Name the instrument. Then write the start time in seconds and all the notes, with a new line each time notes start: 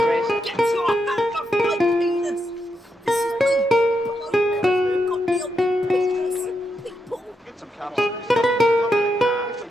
hollow-body jazz guitar
0.00 A#4
0.29 G#4
0.59 A#4
0.89 G#4
1.18 A#4
1.53 G#4
1.60 A#4
1.64 G#4
1.80 F4
3.08 A#4
3.41 C#5
3.71 A#4
4.34 G#4
4.64 F#4
5.28 F4
5.58 F#4
5.90 F#4
7.98 G#4
8.30 B4
8.36 A#4
8.44 B4
8.60 A#4
8.92 G#4
9.21 B4